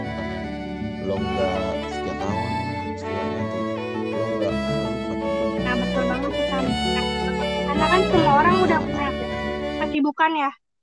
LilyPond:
<<
  \new Staff \with { instrumentName = "Violin" } { \time 3/4 \key d \major \tempo 4 = 163 d''2 d''4 | fis''4 e''8 d''16 e''16 fis''8. g''16 | a''4. r8 a'4 | cis''4 b'8 a'16 b'16 cis''8. d''16 |
e''4. r8 cis''4 | d''4 cis''8 b'16 cis''16 d''8. e''16 | fis''4. r8 d''4 | e''4 d''8 cis''16 d''16 e''8 cis''8 |
d''2 d''4 | }
  \new Staff \with { instrumentName = "Violin" } { \time 3/4 \key d \major fis''2~ fis''8 r8 | fis'4 e'8 d'16 e'16 fis'8. g'16 | a'4. r8 a4 | r4 a'4 a'4 |
r4 a'4 a'4 | r4 b'4 b'4 | r4 b'4 b'4 | gis'4 fis'4 g'4 |
fis'2~ fis'8 r8 | }
  \new Staff \with { instrumentName = "Cello" } { \time 3/4 \key d \major e'4 d'4. r8 | a'2 fis'4 | e'4 d'4 fis'4 | e'4 fis'4 e'4 |
e'4 a'2 | fis'4 e'4 d'4 | a'2. | gis'4 fis'4 e'4 |
fis'4 b'4 d'4 | }
  \new Staff \with { instrumentName = "Grand piano" } { \time 3/4 \key d \major d,8 fis8 g8 fis8 a,8 fis'8 | d,8 <a d' a'>4 <a d' a'>4 <a d' a'>8 | fis,8 <a d' a'>4 <a d' a'>4 <a d' a'>8 | a,8 <a e' a'>4 <a e' a'>4 <a e' a'>8 |
cis,8 <a e' a'>4 <a e' a'>4 <a e' a'>8 | b,,8 <fis fis' b'>4 <fis fis' b'>4 <fis fis' b'>8 | d,8 <fis fis' b'>4 <fis fis' b'>4 <fis fis' b'>8 | b,,8 <gis d' b'>8 a,,8 <a d' fis'>8 a,,8 <a cis' g'>8 |
d,8 <a d' fis'>4 <a d' fis'>4 <a d' fis'>8 | }
>>